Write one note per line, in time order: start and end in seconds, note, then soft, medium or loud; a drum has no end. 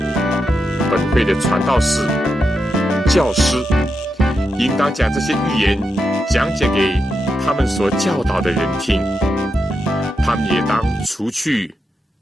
0.00 0.10 D2 medium
0.00 0.16 G4 medium
0.00 0.16 E5 medium
0.15 0.42 B1 medium
0.15 0.39 B3 medium
0.15 0.39 D4 medium
0.15 0.40 F#4 loud
0.15 0.39 G4 medium
0.15 0.39 D5 medium
0.15 bombo rim medium
0.15 high conga medium
0.15 short guiro medium
0.31 bombo rim medium
0.31 short guiro medium
0.41 0.49 F#4 medium
0.41 0.48 D5 medium
0.47 0.87 G1 medium
0.47 0.78 E4 medium
0.47 0.77 B4 medium
0.47 bombo low medium
0.47 bombo rim medium
0.47 high conga soft
0.47 long guiro medium
0.78 1.03 B3 medium
0.78 1.03 D4 medium
0.78 0.95 E4 medium
0.78 1.03 G4 medium
0.78 0.93 B4 medium
0.78 bombo rim medium
0.78 high conga medium
0.78 short guiro medium
0.94 1.10 G1 loud
0.94 1.56 D4 loud
0.94 1.57 B4 medium
0.94 bombo rim medium
0.94 short guiro medium
1.12 1.39 D2 medium
1.12 bombo low medium
1.12 bombo rim medium
1.12 high conga soft
1.12 low conga medium
1.12 long guiro medium
1.44 1.72 B1 medium
1.44 1.68 B3 medium
1.44 1.68 D4 medium
1.44 1.68 G4 medium
1.44 bombo rim medium
1.44 high conga loud
1.44 low conga loud
1.44 short guiro medium
1.61 bombo rim medium
1.61 short guiro medium
1.74 2.16 D2 loud
1.74 2.27 F#4 loud
1.74 2.21 D5 medium
1.74 bombo low medium
1.74 bombo rim medium
1.74 high conga soft
1.74 long guiro medium
2.08 2.32 A3 medium
2.08 2.32 D4 medium
2.08 2.32 F#4 medium
2.08 bombo rim medium
2.08 high conga medium
2.08 short guiro medium
2.24 2.39 D2 loud
2.24 2.40 E4 medium
2.24 2.40 C5 medium
2.24 bombo rim medium
2.24 short guiro medium
2.40 2.68 A1 medium
2.40 2.56 F#4 medium
2.40 2.56 D5 medium
2.40 bombo low medium
2.40 bombo rim medium
2.40 high conga soft
2.40 long guiro medium
2.56 2.72 E4 medium
2.56 2.72 C5 medium
2.74 3.01 F#2 medium
2.74 2.97 A3 medium
2.74 2.97 D4 medium
2.74 2.89 E4 medium
2.74 2.97 A4 medium
2.74 2.89 C5 medium
2.74 bombo rim medium
2.74 high conga medium
2.74 short guiro medium
2.90 3.05 F#4 medium
2.90 4.03 D5 medium
2.90 bombo rim medium
2.90 short guiro medium
3.05 3.19 D2 loud
3.05 3.17 C4 medium
3.05 3.18 C4 loud
3.05 3.17 D4 medium
3.05 3.17 D4 loud
3.05 3.17 F#4 medium
3.05 3.17 F#4 loud
3.05 bombo low loud
3.05 high conga loud
3.05 long guiro loud
3.38 3.51 D2 loud
3.38 3.50 C4 medium
3.38 3.49 D4 loud
3.38 3.50 D4 medium
3.38 3.50 F#4 medium
3.38 3.50 F#4 loud
3.38 bombo low loud
3.38 high conga loud
3.70 3.84 D2 loud
3.70 3.82 C4 medium
3.70 3.82 C4 loud
3.70 3.82 D4 medium
3.70 3.82 D4 loud
3.70 3.82 F#4 loud
3.70 3.82 F#4 medium
3.70 bombo low loud
3.70 high conga loud
3.70 long guiro loud
4.04 4.12 D5 medium
4.19 4.32 D2 medium
4.19 4.31 C4 loud
4.19 4.30 D4 medium
4.19 4.31 D4 loud
4.19 4.30 F#4 medium
4.19 4.31 F#4 medium
4.19 4.28 G5 loud
4.19 bombo low loud
4.19 high conga loud
4.19 long guiro loud
4.36 4.88 G2 medium
4.36 4.45 E5 medium
4.36 bombo low medium
4.36 high conga soft
4.36 long guiro medium
4.53 4.68 F#5 medium
4.53 bombo rim medium
4.68 4.91 B3 medium
4.68 4.92 D4 medium
4.68 4.92 G4 medium
4.68 4.76 E5 medium
4.68 bombo rim medium
4.68 high conga medium
4.68 short guiro medium
4.84 4.93 F#5 medium
4.84 short guiro medium
5.00 5.27 D2 medium
5.00 5.47 G5 medium
5.00 bombo low medium
5.00 high conga soft
5.00 long guiro medium
5.17 high conga medium
5.32 5.60 D2 medium
5.32 5.55 B3 medium
5.32 5.56 D4 medium
5.32 5.56 G4 medium
5.32 bombo rim medium
5.32 high conga medium
5.32 short guiro medium
5.49 5.64 A5 loud
5.49 short guiro medium
5.65 6.18 G2 medium
5.65 5.74 G5 medium
5.65 bombo low medium
5.65 high conga soft
5.65 long guiro medium
5.82 5.90 F#5 medium
5.82 bombo rim medium
5.97 6.21 B3 medium
5.97 6.21 D4 medium
5.97 6.21 E4 medium
5.97 6.59 E5 medium
5.97 bombo rim medium
5.97 high conga medium
5.97 short guiro medium
6.13 short guiro medium
6.29 6.56 D2 medium
6.29 bombo low medium
6.29 high conga soft
6.29 long guiro medium
6.62 6.89 G2 medium
6.62 6.85 B3 medium
6.62 6.85 D4 medium
6.62 6.85 G4 medium
6.62 6.78 D5 medium
6.62 bombo low medium
6.62 bombo rim medium
6.62 high conga medium
6.62 short guiro medium
6.79 7.09 G5 loud
6.79 short guiro medium
6.94 7.47 C2 medium
6.94 bombo low medium
6.94 high conga soft
6.94 long guiro medium
7.11 7.28 E5 medium
7.11 bombo rim medium
7.11 high conga medium
7.27 7.50 C4 medium
7.27 7.50 E4 medium
7.27 7.50 G4 medium
7.27 7.35 F#5 medium
7.27 bombo rim medium
7.27 high conga medium
7.27 short guiro medium
7.43 7.59 E5 medium
7.43 short guiro medium
7.58 7.86 G2 medium
7.58 7.89 F#5 medium
7.58 bombo low medium
7.58 high conga soft
7.58 long guiro medium
7.77 high conga medium
7.92 8.18 G2 medium
7.92 8.14 C4 medium
7.92 8.15 E4 medium
7.92 8.15 G4 medium
7.92 8.00 E5 medium
7.92 bombo rim medium
7.92 high conga medium
7.92 short guiro medium
8.08 8.15 F#5 medium
8.08 short guiro medium
8.24 8.76 C2 medium
8.24 8.40 G5 medium
8.24 bombo low medium
8.24 high conga soft
8.24 long guiro medium
8.40 8.57 F#5 medium
8.40 bombo rim medium
8.40 high conga medium
8.57 8.80 C4 medium
8.57 8.80 E4 medium
8.57 8.80 G4 medium
8.57 8.74 E5 medium
8.57 bombo rim medium
8.57 high conga loud
8.57 short guiro medium
8.73 8.81 G5 medium
8.73 short guiro medium
8.89 9.15 G2 medium
8.89 9.23 E5 medium
8.89 bombo low medium
8.89 high conga soft
8.89 long guiro medium
9.21 9.48 G2 medium
9.21 9.44 C4 medium
9.21 9.44 E4 medium
9.21 9.44 G4 medium
9.21 9.29 D5 medium
9.21 bombo low medium
9.21 bombo rim medium
9.21 high conga medium
9.21 short guiro medium
9.37 9.52 G5 medium
9.37 short guiro medium
9.54 10.06 G1 medium
9.54 9.69 E5 medium
9.54 bombo low medium
9.54 high conga soft
9.54 long guiro medium
9.70 9.85 F#5 medium
9.70 bombo rim medium
9.70 high conga medium
9.86 10.09 B3 medium
9.86 10.09 D4 medium
9.86 10.09 G4 medium
9.86 10.02 E5 medium
9.86 bombo rim medium
9.86 high conga medium
9.86 short guiro medium
10.02 10.11 F#5 medium
10.02 short guiro medium
10.18 10.44 D2 medium
10.18 10.63 G5 medium
10.18 bombo low medium
10.18 high conga soft
10.18 long guiro medium
10.34 high conga medium
10.50 10.76 D2 medium
10.50 10.73 B3 medium
10.50 10.73 D4 medium
10.50 10.73 G4 medium
10.50 bombo rim medium
10.50 high conga medium
10.50 short guiro medium
10.66 10.83 A5 medium
10.66 short guiro medium
10.82 11.06 G1 medium
10.82 10.98 G5 medium
10.82 bombo low medium
10.82 high conga soft
10.82 long guiro medium
11.00 11.06 F#5 medium
11.00 high conga medium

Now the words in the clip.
本会的传道士、教师，应当将这些预言讲解给他们所教导的人听。他们也当除去